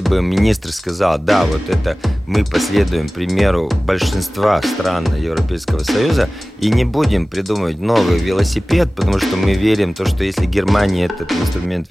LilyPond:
\new DrumStaff \with { instrumentName = "Drums" } \drummode { \time 4/4 \tempo 4 = 144 <hh bd>8. <hh bd>16 r8 hh16 hh16 hh4 <hc sn>16 bd16 hh8 | <hh bd>8. <hh bd>16 r8 <hh bd>16 hh16 <hc sn>8 bd16 hh16 r16 hh8 hh16 | <hh bd>8. <hh bd>16 r8 <hh bd sn>16 <hh ss>16 hh8 ss8 <hc sn>8 hh8 | <hh bd>8. <hh bd>16 r8 <hh bd>16 hh16 <hc sn>8 bd16 hh16 r16 hh8 hh16 |
<hh bd>8. <hh bd>16 r8 hh16 hh16 hh4 <hc sn>16 bd16 hh8 | <hh bd>8. <hh bd>16 r8 <hh bd>16 hh16 <hc sn>8 bd16 hh16 r16 hh8 hh16 | <hh bd>8. <hh bd>16 r8 <hh bd sn>16 <hh ss>16 hh8 ss8 <hc sn>16 bd16 hh8 | }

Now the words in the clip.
бы министр министр сказал, да, вот это мы последуем примеру большинства стран Европейского Союза и не будем придумывать новый велосипед, потому что мы верим в то, что если Германия этот инструмент